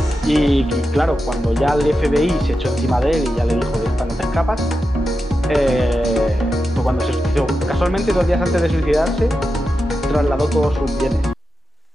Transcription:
0.00 D#1 D#4
0.11 closed hi-hat, darbuka ka
0.23 A#3, tambourine, low conga
0.35 D#1 D#4 F4 F#4 C#5, closed hi-hat, tambourine, high conga
0.47 kick, tambourine, darbuka tek
0.60 A#3
0.70 D#2 D#4 F4 F#4 A#4 C#5, tambourine, low conga
0.83 closed hi-hat, tambourine, darbuka tek
0.95 C#4, kick, tambourine
1.08 D#1 D#4 F4 F#4 C#5, high conga
1.19 tambourine
1.32 A#3, closed hi-hat, tambourine, darbuka tek
1.44 D#1 D#4, kick, tambourine, darbuka dum
1.56 D#4 F4 F#4 C#5, closed hi-hat, darbuka ka, high conga
1.68 D#1 A#3, cross-stick, tambourine, darbuka tek, darbuka dum
1.80 D#4, closed hi-hat, tambourine, darbuka ka, low conga
1.92 D#1 D#4 F4 F#4 C#5, kick, tambourine
2.05 A#3, closed hi-hat, darbuka ka
2.16 A#4, tambourine, darbuka tek, low conga
2.29 D#1 D#4 F4 F#4 C#5, closed hi-hat, tambourine, high conga
2.40 C#4, kick, tambourine
2.53 F#4, darbuka tek
2.64 D#2 D#4 F4 F#4 C#5, tambourine, darbuka dum
2.77 A#3, closed hi-hat, tambourine
2.88 D#4, kick, tambourine, high conga, low conga
3.01 D#1 D#4 F4 F#4 C#5, darbuka tek
3.13 A#3, tambourine
3.25 D#4, closed hi-hat, tambourine
3.37 D#1, kick, tambourine, darbuka tek
3.49 A#3 D#4 F4 F#4 C#5, closed hi-hat, high conga
3.62 D#1 A#4, cross-stick, tambourine, darbuka ka, high conga
3.74 closed hi-hat, tambourine, darbuka dum, low conga
3.86 D#1 C#4 D#4 F4 F#4 C#5, kick, tambourine, darbuka tek
3.98 F#4, closed hi-hat, darbuka ka
4.10 tambourine, low conga
4.22 D#1 A#3 D#4 F4 F#4 C#5, closed hi-hat, tambourine, darbuka tek, high conga
4.34 D#4, kick, tambourine
4.57 D#2 A#3 D#4 F4 F#4 C#5, tambourine, low conga
4.71 D#4, closed hi-hat, tambourine, darbuka tek
4.82 kick, tambourine
4.94 D#1 A#3 D#4 F4 F#4 C#5, high conga
5.06 A#4, tambourine, darbuka tek
5.19 closed hi-hat, tambourine
5.31 D#1 C#4, kick, tambourine, darbuka dum
5.43 D#4 F4 F#4 C#5, closed hi-hat, darbuka ka, high conga
5.55 D#1, cross-stick, tambourine, darbuka tek, darbuka dum
5.67 A#3, closed hi-hat, tambourine, darbuka ka, low conga
5.79 D#1 D#4 F4 F#4 C#5, kick, tambourine
5.92 closed hi-hat, darbuka ka, darbuka tek
6.03 A#3, tambourine, low conga
6.16 D#1 D#4 F4 F#4 C#5, closed hi-hat, tambourine, high conga
6.28 kick, tambourine
6.40 A#3, darbuka tek
6.52 D#2 D#4 F4 F#4 A#4 C#5, tambourine, darbuka dum
6.65 closed hi-hat, tambourine
6.76 C#4, kick, tambourine, high conga, darbuka tek, low conga
6.89 D#2 D#4 F4 F#4 C#5
7.00 D#4 F4 F#4 C#5 D#5, tambourine
7.13 A#4, closed hi-hat, tambourine
7.24 D#1 D#4 F4 F#4 C#5, kick, tambourine, darbuka tek
7.37 F#4, closed hi-hat, high conga
7.48 D#2 C#4, cross-stick, tambourine, darbuka ka, high conga
7.61 D#4 F4 F#4 A#4 C5, closed hi-hat, tambourine, darbuka tek, low conga, darbuka dum
7.73 D#1 C#4 D#4 F4 G#4 C#5, kick, tambourine, darbuka tek
7.86 closed hi-hat, darbuka ka
7.97 A#3, tambourine, low conga
8.09 D#1 C#4 D#4 F4 G#4 C#5, closed hi-hat, tambourine, high conga
8.21 kick, tambourine, darbuka tek
8.34 A#3
8.45 D#2 C#4 F4 G#4 A#4 C#5, tambourine, low conga
8.58 closed hi-hat, tambourine, darbuka tek
8.70 C#4, kick, tambourine
8.82 D#1 C#4 F4 G#4 C#5, high conga
8.93 tambourine
9.06 A#3, closed hi-hat, tambourine, darbuka tek
9.18 D#1 D#4, kick, tambourine, darbuka dum
9.31 C#4 F4 G#4 C#5, closed hi-hat, darbuka ka, high conga
9.42 D#1 A#3, cross-stick, tambourine, darbuka tek, darbuka dum
9.54 D#4, closed hi-hat, tambourine, darbuka ka, low conga
9.66 D#1 C#4 F4 G#4 C#5, kick, tambourine
9.78 A#3, closed hi-hat, darbuka ka
9.90 A#4, tambourine, darbuka tek, low conga
10.03 D#1 C#4 F4 G#4 C#5, closed hi-hat, tambourine, high conga
10.15 C#4, kick, tambourine
10.27 F4, darbuka tek
10.39 D#2 C#4 F4 G#4 C#5, tambourine, darbuka dum
10.51 A#3, closed hi-hat, tambourine
10.63 D#4, kick, tambourine, high conga, low conga
10.75 D#1 C#4 F4 G#4 C#5, darbuka tek
10.87 A#3, tambourine
11.00 D#4, closed hi-hat, tambourine
11.11 D#1, kick, tambourine, darbuka tek
11.24 A#3 C#4 F4 G#4 C#5, closed hi-hat, high conga

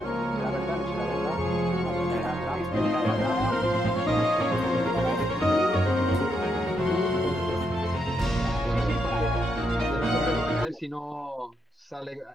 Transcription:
0.03 C#2 F3 G#3 A#3 C#4 F4 A#4 C#5 G#5 A#5 C#6
0.38 G#3 G#4 G#5
0.49 F#3 F#4 F#5
0.82 F3 F4 F5
0.94 F3 G#3 G#4 C#5 G#5
1.27 A#3 A#4 A#5
1.38 F1 F2 F3 G#3 G#4 C#5 F5 G#5
1.72 F#3 F#4 F#5
1.83 F3 F4 C#5 F5
2.17 D#3 D#4 D#5
2.61 F3 F4 F5
2.72 A1 A2 F3 C4 D#4 F4 C5 D#5 F5 C6 D#6
2.84 A2 C4 D#4
3.06 A2 C4 C#4 F4 C#5 C#6
3.16 A1 A2 F3 C4 D#4 C5 C6
3.28 A2 C4 F4
3.39 A1 A2 C4 F4
3.50 A2 A#3 C4 D#4 A#4 A#5
3.61 A1 A2 F3 C4 F4 C5 C6
3.73 A2 C4 F4
3.84 A1 A2 C4 D#4
3.95 A2 C4 C#4 F4 C#5 C#6
4.06 A#1 A#2 F3 C#4 D#4 A#4 C#5 D#5 A#5 D#6
4.18 A#2 C#4 G#4
4.40 A#2 C#4 A#4 C#5 C#6
4.51 A#1 A#2 C4 C#4 G#4 C5 C6
4.62 A#2 C#4 A#4
4.74 A#1 A#2 C#4 A#4
4.84 A#2 A#3 C#4 G#4 A#4 A#5
4.96 A#1 A#2 C4 C#4 A#4 C5 C6
5.07 A#2 C#4 A#4
5.18 A#1 A#2 C#4 G#4
5.29 A#2 C#4 A#4 C#5 C#6
5.39 F#1 F#2 F#3 A#3 C#4 D#4 A#4 D#5 F#5 D#6
5.51 F#2 C#4 G#4
5.73 F#2 C#4 A#4 C#5 C#6
5.85 F#1 F#2 C4 C#4 G#4 C5 C6
5.96 F#2 C#4 A#4
6.07 F#1 F#2 C#4 A#4
6.19 F#2 A#3 C#4 G#4 A#4 A#5
6.31 D#2 F#3 G#3 A#3 D#4 G#4 A#4 G#5
6.42 D#2 D#4 A#4
6.54 D#2 D#4 G#4
6.65 D#2 F#3 D#4 F#4 A#4 F#5
6.77 F1 F2 F3 F#3 A3 C4 F#4 A4 C5 F5 F#5 C6
6.86 F2 C4 F#4
6.90 F2
7.01 F2
7.08 F2 C4
7.13 F2 A4
7.24 F1 F2 F3 A3 C4 F4 F#4 C5 F5
7.31 F2
7.36 F2 C4 A4
7.47 F1 F2 C4 A4
7.55 F2
7.60 F2 C4 F#4
7.70 F1 F2 C4 A4 A5
7.77 F2
7.82 F2 C4 A4 C6
7.92 F1 F2 C4 F#4 A#5
7.96 F2
8.00 F2
8.06 F2 C4 A4
8.18 A#1 A#2 F3 A#3 C#4 F4 A#4 C#5 C#6, concert bass drum, crash
8.42 A#3 F4 C#5
8.55 G#5
8.65 A#1 A#2 A#3 F4 C#5
8.77 F#5
8.88 A#3 F4 C#5 F5
9.10 A#1 A#2 A#3 F4 C#5 G#5
9.34 A#3 F4 C#5
9.45 F#5
9.55 A#1 A#2 A#3 D#4 F#4 A#4 D#6
9.69 F5
9.79 A#3 D#4 F#4 A#4 D#5
10.02 A#1 A#2 A#3 D#4 F#4 A#4 D#5 F#5
10.24 A#3 D#4 F#4 A#4
10.37 F5
10.48 A#1 A#2 A#3 D#4 F#4 A#4 F#5
10.61 C6

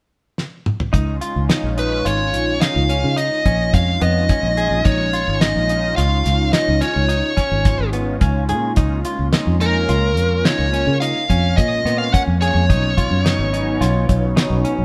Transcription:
0.38 snare
0.66 mid tom
0.80 floor tom
0.93 C#2 D#4, kick, closed hi-hat
1.21 F4, closed hi-hat
1.36 C#2
1.49 G#3 C#4 D#4 F4, snare, closed hi-hat
1.64 A#1
1.78 D#4 B4, closed hi-hat
2.05 G#1 F4 C#5, closed hi-hat
2.19 G#3 C#4 D#4 F4
2.34 A#1, closed hi-hat
2.61 D#4 F5, snare, closed hi-hat
2.76 C#2
2.89 C#4, closed hi-hat
3.04 C#3
3.16 D#4 D#5, closed hi-hat
3.45 A#1 C#4, kick, closed hi-hat
3.59 G#3 C#4 D#4 F4
3.73 F2 F5, kick, closed hi-hat
4.01 F2 B3 D#5, closed hi-hat
4.29 C#4, kick, closed hi-hat
4.43 A#1
4.57 G#4, closed hi-hat
4.71 A#1
4.85 A#1 D#4 C#5, kick, closed hi-hat
5.13 F4, closed hi-hat
5.28 G#1
5.41 G#3 C#4 D#4 F4 D#5, snare, closed hi-hat
5.55 A#1
5.69 D#4, closed hi-hat
5.96 C#2 F4 F5, snare, closed hi-hat
6.10 G#3 C#4 D#4 F4
6.26 C#2, snare, closed hi-hat
6.53 D#4 D#5, snare, closed hi-hat
6.68 C#2
6.81 C#4 C#5, snare, closed hi-hat
6.96 C#2
7.08 D#4, closed hi-hat
7.37 C#4, kick, snare, closed hi-hat
7.51 G#1 G#3 C#4 D#4 F4
7.65 kick, snare, closed hi-hat
7.79 G#1
7.93 B3, closed hi-hat
8.21 C#2 C#4, kick, closed hi-hat
8.49 A#2 G#4, closed hi-hat
8.76 C#2 D#4, kick, closed hi-hat
9.05 F4, closed hi-hat
9.19 C#2
9.33 G#3 A#3 C#4 D#4 F4, snare, closed hi-hat
9.47 F2
9.61 D#4 A#4, snare, closed hi-hat
9.89 C#2 F4, closed hi-hat
10.02 G#3 A#3 C#4 F4
10.17 F2, closed hi-hat
10.45 D#4 C#5, snare, closed hi-hat
10.59 C#2
10.73 C#4, closed hi-hat
10.87 C#3
11.00 D#4 F5, closed hi-hat
11.30 F2 C#4, kick, closed hi-hat
11.44 G#3 A#3 C#4 F4
11.56 A#2 D#5, kick, closed hi-hat
11.85 A#2 B3, snare, closed hi-hat
11.98 F5
12.13 C#4 F#5, kick, closed hi-hat
12.27 F2
12.41 G#4 C#5, closed hi-hat
12.55 F2
12.69 B1 D#4, kick, closed hi-hat
12.97 F4, kick, closed hi-hat
13.11 F#2
13.25 F#3 B3 C#4 D#4, snare, closed hi-hat
13.39 G#1
13.53 D#4, closed hi-hat
13.81 B1 F4, snare, closed hi-hat
13.95 F#3 B3 C#4 D#4
14.09 B1, kick, closed hi-hat
14.36 D#4, snare, closed hi-hat
14.50 B1
14.65 C#4, closed hi-hat
14.79 B1

